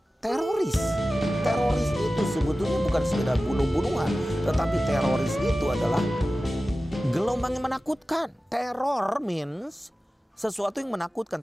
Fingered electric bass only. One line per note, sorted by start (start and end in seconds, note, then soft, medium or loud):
0.74 0.93 A1 medium
0.97 1.17 C2 medium
1.21 1.51 A1 medium
1.57 1.67 C2 medium
1.70 1.89 D2 loud
1.92 2.32 A1 medium
2.41 2.60 B1 medium
2.64 2.84 C2 medium
2.88 3.08 E2 medium
3.11 3.41 B1 medium
3.47 3.57 C2 medium
3.59 3.79 F1 loud
3.82 4.22 E1 medium
4.29 4.50 G#1 medium
4.54 4.74 A1 medium
4.78 4.98 C2 medium
5.02 5.32 A1 medium
5.39 5.48 C2 medium
5.50 5.69 D2 loud
5.74 6.13 A1 medium
6.21 6.41 B1 medium
6.44 6.64 C2 medium
6.68 6.88 E2 medium
6.92 7.22 B1 medium
7.28 7.37 C2 medium
7.40 7.59 F1 loud
7.63 7.83 E1 medium
7.87 7.97 G1 medium
8.11 8.30 F#1 medium